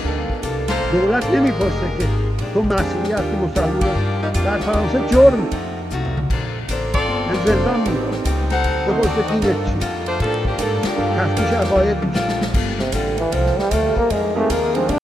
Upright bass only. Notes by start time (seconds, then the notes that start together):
0.04 D2
0.29 muted upright bass stroke
0.43 C2
0.83 A#1
1.21 A1
1.61 F1
2.00 G#1
2.38 A#1
2.78 F2
3.17 D#2
3.56 D2
3.95 G2
4.35 F2
4.48 D#2
4.61 D2
4.74 D#2
5.12 D2
5.37 muted upright bass stroke
5.52 F2
5.91 C2
6.30 A#1
6.69 A1
7.08 G1
7.47 F1
7.72 muted upright bass stroke
7.86 A1
8.25 C#2
8.64 D2
9.03 D#2
9.42 G2
9.81 F2
10.20 A2
10.58 G#2
10.84 muted upright bass stroke
10.98 G2
11.37 F2
11.75 D2
12.13 A#1
12.54 G1
12.93 A1
13.32 C2
13.57 muted upright bass stroke
13.71 D2
13.96 muted upright bass stroke
14.10 F2
14.50 D#2
14.89 A#2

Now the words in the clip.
دولت نمی‌پرسه که تو مسیحی هستی مسلمان هست در فرانسه جرمه. یعنی زندان میراد. بپرسه دینت چیه؟ تفتیش عقاید میشه.